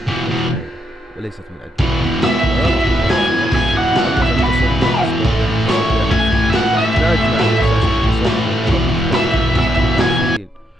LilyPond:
<<
  \new Staff \with { instrumentName = "Lead electric guitar" } { \time 4/4 \key e \major \tempo 4 = 139 r1 | r4 e''4 e''4 gis''4 | gis''8 fis''4 e''8 b'4. r8 | r4 cis''4 gis''8.~ gis''32 e''32 fis''8 e''8~ |
e''4 e''8 cis''4 r4. | r4 e''4 e''4 gis''4 | }
  \new Staff \with { instrumentName = "Distorted electric guitar" } { \clef bass \time 4/4 \key e \major <e, b, e>8 <e, b, e>8 r2. | <e, b, e>8 <b, e>8 <e, b, e>4 <e, b, e>8 <b, e>8 <e, b, e>8 <b, e>8 | <e, b, e>8 <b, e>8 <e, b, e>4 <e, b, e>8 <b, e>8 <e, b, e>8 <b, e>8 | <a, e a>8 <e a>8 <a, e a>4 <a, e a>8 <e a>8 <a, e a>8 <e a>8 |
<a, e a>8 <e a>8 <a, e a>4 <a, e a>8 <e a>8 <a, e a>8 <e a>8 | <e, b, e>8 <b, e>8 <e, b, e>4 <e, b, e>8 <b, e>8 <e, b, e>8 <b, e>8 | }
  \new DrumStaff \with { instrumentName = "Drums" } \drummode { \time 4/4 r4 r4 r4 r4 | <cymc bd>4 <cymc sn>8 bd8 <cymc bd>8 bd8 <cymc sn>4 | <cymc bd>4 <cymc sn>8 bd8 <cymc bd>8 bd8 <cymc sn>4 | <cymc bd>4 <cymc sn>8 bd8 <cymc bd>8 bd8 <cymc sn>4 |
<cymc bd>4 <cymc sn>8 bd8 <cymc bd>8 bd8 <cymc sn>4 | <cymc bd>4 <cymc sn>8 bd8 <cymc bd>8 bd8 <cymc sn>4 | }
>>